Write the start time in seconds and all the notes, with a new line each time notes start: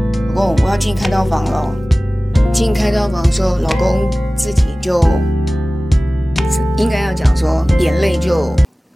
Already playing: A1 C3 G3 A3 C4 E4 B4
0.14 C4, closed hi-hat
0.57 G1 B4, kick, closed hi-hat
1.00 C3 G3 A3 G4 B4, closed hi-hat
1.04 G1 F#4, finger snap
1.12 G4
1.46 C4, closed hi-hat
1.91 G1 G4, kick, closed hi-hat
2.33 A#1 C#3 G#3 A#3 C5, kick, closed hi-hat
2.38 D#4
2.45 F4
2.80 C#4, closed hi-hat
3.24 G#1 C5, kick, closed hi-hat
3.66 C#3 G#3 A#3 G#4, closed hi-hat
3.70 A#1 C5 G5, finger snap
4.12 C#4, closed hi-hat
4.58 C2 G#4, kick, closed hi-hat
5.01 D2 D3 E3 A3, kick, closed hi-hat
5.05 F3 C4 E4 G4
5.47 F3, closed hi-hat
5.92 C2 E4, kick, closed hi-hat
6.33 D3 F3 A3, closed hi-hat
6.37 C2 C4 G4 A4, finger snap
6.80 F3, closed hi-hat
7.25 C2 C4, kick, closed hi-hat
7.67 D2 D3 F3 A3 E4 C5, kick, closed hi-hat
7.71 C4 E4
8.14 F3, closed hi-hat
8.58 C2 E4, kick, closed hi-hat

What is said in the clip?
：“老公，我要进开刀房喽。”进开刀房的时候，老公自己就应该要讲说，眼泪就